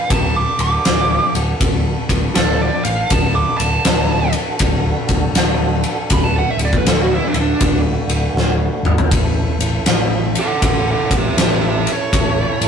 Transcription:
0.00 0.10 F5 medium
0.09 0.41 D1 loud
0.09 0.35 D#4 medium
0.09 0.35 G4 medium
0.09 0.35 A#4 medium
0.09 0.35 A5 medium
0.09 kick loud
0.09 ride medium
0.36 3.11 D4 medium
0.36 0.60 D6 medium
0.40 3.10 F#4 medium
0.40 3.11 A4 medium
0.59 0.76 D1 medium
0.59 1.34 D6 medium
0.59 ride medium
0.85 1.17 D1 medium
0.85 snare loud
0.85 ride medium
1.35 1.51 D1 medium
1.35 ride medium
1.60 1.91 D1 medium
1.60 kick loud
1.60 ride medium
2.09 2.26 D1 medium
2.09 kick medium
2.09 ride medium
2.35 2.67 D1 medium
2.35 2.60 A4 medium
2.35 snare loud
2.35 ride medium
2.61 2.84 D5 medium
2.85 3.02 A1 medium
2.85 3.10 F5 medium
2.85 ride medium
3.10 3.42 D1 loud
3.10 6.09 D4 medium
3.10 6.09 F#4 medium
3.10 3.36 A5 medium
3.10 kick loud
3.10 ride medium
3.35 3.57 D6 medium
3.58 3.76 D1 medium
3.58 4.32 A5 medium
3.58 ride medium
3.85 4.33 D1 medium
3.85 snare loud
3.85 ride loud
4.33 ride medium
4.59 4.91 D1 loud
4.59 kick loud
4.59 ride loud
5.09 5.26 D1 medium
5.09 kick medium
5.09 ride medium
5.34 5.82 D1 medium
5.34 snare loud
5.34 ride medium
5.84 ride medium
6.10 6.42 D1 loud
6.10 9.09 A3 medium
6.10 9.09 D4 medium
6.10 9.10 F#4 medium
6.10 6.24 B5 medium
6.10 kick loud
6.10 ride medium
6.24 6.34 A5 medium
6.38 6.51 F#5 medium
6.51 6.57 E5 medium
6.57 6.75 D1 medium
6.57 ride medium
6.65 6.77 D5 medium
6.73 kick medium
6.78 6.86 B4 medium
6.86 7.17 D1 medium
6.86 7.02 A4 medium
6.86 snare loud
6.86 ride medium
7.02 7.15 F#4 medium
7.15 7.36 E4 medium
7.28 7.33 D4 medium
7.34 7.51 D1 medium
7.34 ride medium
7.41 7.79 D4 medium
7.60 7.92 D1 medium
7.60 kick loud
7.60 ride medium
8.08 8.25 D1 medium
8.08 ride medium
8.34 8.66 D1 medium
8.34 snare medium
8.83 9.01 G#1 medium
8.83 mid tom medium
8.98 floor tom medium
9.11 9.42 A1 medium
9.11 12.11 C#4 medium
9.11 12.11 E4 medium
9.11 12.11 A4 medium
9.11 kick loud
9.11 ride loud
9.59 9.76 A1 medium
9.59 ride medium
9.86 10.35 A1 medium
9.86 snare loud
9.86 ride loud
10.35 10.62 A4 medium
10.35 ride medium
10.41 10.64 F#5 medium
10.62 10.93 A1 medium
10.62 10.86 A4 medium
10.62 10.88 F#5 loud
10.62 kick loud
10.62 ride loud
10.91 11.13 A4 medium
10.91 11.14 F#5 medium
11.10 11.27 A1 medium
11.10 kick medium
11.10 ride medium
11.17 11.39 G4 medium
11.17 11.40 E5 medium
11.37 11.85 A1 medium
11.37 snare loud
11.37 ride loud
11.42 11.63 G4 medium
11.42 11.64 E5 medium
11.68 11.89 G4 medium
11.68 11.90 E5 medium
11.87 ride medium
11.92 12.67 C#5 medium
12.12 12.44 A1 loud
12.12 12.67 E4 medium
12.12 12.67 A4 medium
12.12 12.67 C#5 medium
12.12 kick loud
12.12 ride loud
12.61 12.67 A1 medium
12.61 ride medium

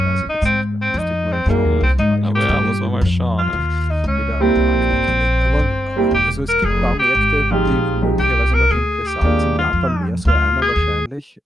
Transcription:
0.00 0.23 F#2 medium
0.00 0.24 C#4 medium
0.26 0.44 D#4 medium
0.26 muted upright bass stroke soft
0.42 0.93 G#2 medium
0.42 0.60 C4 medium
0.81 1.00 C4 medium
0.94 1.45 F2 medium
0.98 1.34 D#4 medium
1.33 1.48 C4 medium
1.46 1.64 F#2 medium
1.46 1.78 F#3 medium
1.46 1.79 A#3 medium
1.46 1.81 A#3 medium
1.46 1.79 C4 soft
1.46 1.79 D#4 medium
1.46 1.79 G#4 medium
1.64 1.80 D#2 medium
1.81 1.97 C2 medium
1.81 1.90 C4 medium
1.98 2.49 G#2 loud
1.98 2.15 D#4 medium
2.35 2.82 G4 medium
2.49 3.00 G2 medium
3.01 3.52 F2 loud
3.39 3.91 F4 medium
3.53 4.03 D#2 medium
3.90 4.06 D#4 medium
4.04 4.55 C#2 medium
4.04 4.43 C#4 medium
4.40 5.05 G3 medium
4.40 5.05 A#3 medium
4.40 5.05 C4 medium
4.40 6.13 C4 loud
4.40 5.06 E4 medium
4.40 5.06 G4 medium
4.55 4.73 C2 medium
4.73 4.90 A#1 medium
4.90 5.07 G1 medium
5.08 5.58 A#1 medium
5.59 6.10 G1 medium
5.96 6.11 G3 medium
5.96 6.11 A#3 medium
5.96 6.11 C4 medium
5.96 6.12 E4 medium
5.96 6.12 G4 medium
6.11 6.62 E1 medium
6.11 6.29 G4 medium
6.48 6.66 A#4 loud
6.62 6.95 F1 medium
6.62 6.99 G#4 loud
6.98 7.53 G4 medium
6.98 muted upright bass stroke soft
7.15 7.65 G#1 medium
7.51 7.99 F3 medium
7.51 7.99 G#3 medium
7.51 7.99 C4 medium
7.51 7.99 D#4 medium
7.51 8.03 F4 medium
7.51 8.00 G4 medium
7.67 8.17 A#1 medium
8.02 8.17 F3 medium
8.02 8.17 G#3 medium
8.02 8.17 C4 medium
8.02 8.17 D#4 medium
8.02 8.18 G4 medium
8.18 8.69 C2 medium
8.18 8.56 G4 medium
8.54 8.73 A#4 loud
8.71 9.21 D2 medium
8.71 9.08 G#4 medium
9.06 9.57 G4 medium
9.21 9.72 D#2 medium
9.21 9.54 G#3 medium
9.21 9.54 A#3 medium
9.21 9.54 C4 medium
9.21 9.54 D4 medium
9.21 9.55 F4 medium
9.58 10.06 F4 medium
9.73 10.24 F2 medium
10.25 10.75 D2 medium
10.25 10.59 F4 medium
10.62 11.06 G#4 loud
10.76 11.06 D#2 medium

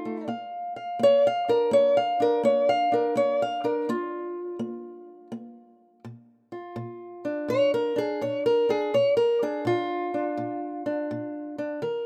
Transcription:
0.00 0.24 F3 medium
0.00 0.29 D#4 medium
0.00 0.29 F4 medium
0.05 0.26 A3 soft
0.28 0.95 A#3 medium
0.28 0.76 F5 soft
0.76 1.26 F5 soft
0.99 1.67 A#3 medium
0.99 1.26 C#5 loud
1.27 1.50 F5 medium
1.48 2.20 D4 soft
1.48 1.73 A#4 medium
1.71 2.39 A#3 medium
1.71 1.97 C#5 medium
1.97 2.21 F5 medium
2.20 2.91 D4 medium
2.20 2.44 A#4 medium
2.43 3.11 A#3 medium
2.43 2.68 C#5 medium
2.69 2.93 F5 medium
2.92 3.20 D4 soft
2.92 3.17 A#4 medium
3.15 3.83 A#3 medium
3.15 3.40 C#5 loud
3.42 3.65 F5 medium
3.64 3.89 D4 soft
3.64 3.88 A#4 medium
3.89 4.56 A#3 medium
3.89 6.05 F4 medium
4.59 5.27 A#3 medium
5.32 5.99 A#3 medium
6.05 6.71 A#2 medium
6.52 7.97 F4 soft
6.76 7.43 A#2 medium
7.25 7.95 D4 soft
7.48 8.15 A#2 medium
7.48 7.73 C#5 loud
7.74 7.97 A#4 medium
7.96 8.68 D4 soft
7.96 8.21 G#4 medium
8.21 8.88 A#2 medium
8.21 8.45 C#5 medium
8.46 8.69 A#4 medium
8.69 8.90 D4 soft
8.69 8.93 G#4 medium
8.94 9.60 A#2 medium
8.94 9.16 C#5 medium
9.17 9.41 A#4 medium
9.42 10.13 D4 soft
9.42 9.66 G#4 medium
9.65 10.32 A#2 medium
9.65 11.82 F4 medium
10.14 10.85 D4 soft
10.37 11.04 A#2 medium
10.86 11.57 D4 soft
11.11 11.77 A#2 medium
11.58 11.79 D4 soft
11.82 12.05 D#3 medium
11.82 12.05 A#4 soft

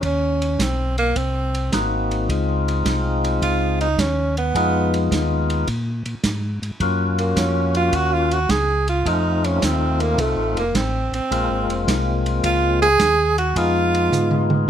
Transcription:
0.02 0.58 D#2 medium
0.02 0.63 C#4 medium
0.02 kick soft
0.02 ride soft
0.42 ride soft
0.59 1.14 B1 medium
0.59 0.98 C4 medium
0.59 kick soft
0.59 snare medium
0.59 hi-hat pedal medium
0.59 ride medium
0.98 1.19 A#3 medium
0.98 ride soft
1.15 1.71 C2 medium
1.15 1.73 C4 medium
1.15 kick soft
1.15 ride medium
1.55 ride soft
1.72 2.27 G#1 medium
1.72 2.29 A#3 medium
1.72 2.29 C4 medium
1.72 2.29 D#4 medium
1.72 2.30 F#4 medium
1.72 kick soft
1.72 snare medium
1.72 hi-hat pedal soft
1.72 ride medium
2.11 ride soft
2.29 2.84 C#2 medium
2.29 3.88 G#3 medium
2.29 3.88 C4 medium
2.29 3.88 D#4 medium
2.29 3.89 F4 medium
2.29 kick soft
2.29 ride medium
2.68 ride soft
2.85 3.40 C2 medium
2.85 kick soft
2.85 snare medium
2.85 hi-hat pedal medium
2.85 ride medium
3.24 ride soft
3.42 3.97 C#2 medium
3.42 3.78 F4 medium
3.42 kick soft
3.42 ride medium
3.81 4.01 D#4 medium
3.81 ride soft
3.98 4.53 D#2 medium
3.98 4.38 C#4 medium
3.98 kick soft
3.98 snare medium
3.98 hi-hat pedal medium
3.98 ride medium
4.37 5.08 B3 medium
4.37 ride soft
4.55 5.09 F2 medium
4.55 5.68 G#3 medium
4.55 5.68 B3 medium
4.55 5.68 D#4 medium
4.55 5.69 F4 medium
4.55 kick soft
4.55 ride medium
4.94 ride soft
5.11 5.66 D#2 medium
5.11 kick soft
5.11 snare medium
5.11 hi-hat pedal medium
5.11 ride medium
5.50 ride soft
5.67 6.03 A#2 medium
5.67 kick soft
5.67 ride medium
6.06 6.15 A#2 soft
6.06 ride soft
6.23 6.59 G#2 medium
6.23 kick soft
6.23 snare medium
6.23 hi-hat pedal medium
6.23 ride medium
6.62 6.71 G#2 soft
6.62 ride soft
6.80 7.35 F#2 medium
6.80 8.39 A#3 medium
6.80 8.39 C#4 medium
6.80 8.40 F4 medium
6.80 8.39 F#4 medium
6.80 kick soft
6.80 ride medium
7.18 7.40 A#3 medium
7.18 ride soft
7.36 7.91 F2 medium
7.36 7.76 C#4 medium
7.36 kick soft
7.36 snare medium
7.36 hi-hat pedal medium
7.36 ride medium
7.75 7.96 F4 medium
7.75 ride soft
7.92 8.47 D#2 medium
7.92 8.15 F#4 medium
7.92 kick soft
7.92 ride medium
8.13 8.34 F4 medium
8.31 8.52 F#4 medium
8.31 ride soft
8.49 9.04 C#2 medium
8.49 8.88 G#4 medium
8.49 kick soft
8.49 snare medium
8.49 hi-hat pedal medium
8.49 ride medium
8.88 9.09 F4 medium
8.88 ride soft
9.05 9.60 F2 medium
9.05 10.64 A3 medium
9.05 10.64 C4 medium
9.05 10.64 D#4 medium
9.05 9.47 D#4 medium
9.05 10.64 F4 medium
9.05 kick soft
9.05 ride medium
9.44 9.66 C#4 medium
9.44 ride soft
9.62 10.16 D#2 medium
9.62 10.03 C4 medium
9.62 kick soft
9.62 snare medium
9.62 hi-hat pedal medium
9.62 ride medium
10.00 10.21 A#3 medium
10.00 ride soft
10.18 10.36 C2 medium
10.18 10.57 A3 medium
10.18 kick soft
10.18 ride medium
10.36 10.55 A1 soft
10.55 10.73 F1 medium
10.55 10.78 A#3 medium
10.55 ride soft
10.75 11.10 A1 medium
10.75 11.14 C4 medium
10.75 kick soft
10.75 snare medium
10.75 hi-hat pedal medium
10.75 ride medium
11.12 11.21 A1 soft
11.12 11.84 C4 medium
11.12 ride soft
11.31 11.49 A#1 medium
11.31 12.89 G#3 medium
11.31 12.89 A#3 medium
11.31 12.89 C4 medium
11.31 12.89 F4 medium
11.31 kick soft
11.31 ride medium
11.49 11.68 G#1 medium
11.68 11.85 F1 medium
11.68 ride soft
11.87 12.42 C2 medium
11.87 kick soft
11.87 snare medium
11.87 hi-hat pedal medium
11.87 ride medium
12.26 ride soft
12.44 12.98 C#2 medium
12.44 12.80 F4 medium
12.44 kick soft
12.44 ride medium
12.82 13.34 G#4 loud
12.82 ride soft
12.99 13.54 D#2 medium
12.99 kick soft
12.99 snare medium
12.99 hi-hat pedal medium
12.99 ride medium
13.38 13.59 F#4 medium
13.38 ride soft
13.56 14.10 F2 medium
13.56 14.68 G#3 medium
13.56 14.69 B3 medium
13.56 14.69 D#4 medium
13.56 14.51 F4 medium
13.56 14.69 F4 medium
13.56 kick soft
13.56 ride medium
13.94 ride soft
14.12 14.66 G#2 medium
14.12 hi-hat pedal medium
14.12 mid tom soft
14.31 mid tom medium
14.50 mid tom medium

